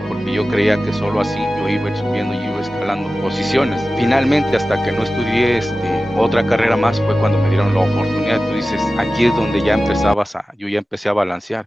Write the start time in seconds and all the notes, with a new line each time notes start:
Already playing: G#1 G#2 B3 D#4
0.02 F#3 B4 D#5
0.54 E3
1.06 D#3 B4 G#5
1.54 D#3
2.02 F#3 B3 D#4 F#5
2.50 E3
2.93 G1 G2 D#3 A#3 D#4 G5
3.41 D#3
3.86 E3 G3 A#4
4.31 D#3
4.79 D#3
5.72 E3 A#3 C#4 A#4
6.18 D#3
6.64 G#1 G#2 D#3 B3 D#4 G#4 B4
6.89 C#5
7.59 B3 B4 D#5
8.64 C#2 E3 A#3 C#5 A#5
9.16 C#4
9.66 A#3 C#5 G#5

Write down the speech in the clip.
Porque yo creía que solo así yo iba subiendo y iba escalando posiciones. Finalmente, hasta que no estudié este, otra carrera más, fue cuando me dieron la oportunidad. Tú dices, aquí es donde ya empezabas a, yo ya empecé a balancear.